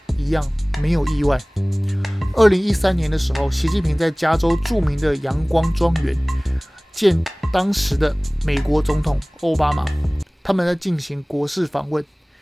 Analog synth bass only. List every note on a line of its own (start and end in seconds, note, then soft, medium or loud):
0.09 0.43 G1 loud
0.42 0.60 D1 medium
0.59 1.19 G1 medium
1.24 1.36 G1 medium
1.56 2.32 G2 medium
2.37 2.51 D2 medium
2.70 3.04 C2 loud
3.02 3.21 G1 medium
3.19 3.79 C2 medium
3.84 3.97 C2 medium
4.33 5.10 G1 loud
5.31 5.65 C2 medium
5.63 5.82 G1 medium
5.80 6.40 C2 medium
6.45 6.58 C2 medium
7.11 7.23 E2 medium
7.76 7.89 G1 medium
7.92 8.26 G1 loud
8.24 8.43 D1 medium
8.41 9.01 G1 medium
9.07 9.19 G1 medium
9.55 10.23 D2 loud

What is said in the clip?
一样，没有意外。二零一三年的时候，习近平在加州著名的阳光庄园见当时的美国总统奥巴马，他们在进行国事访问。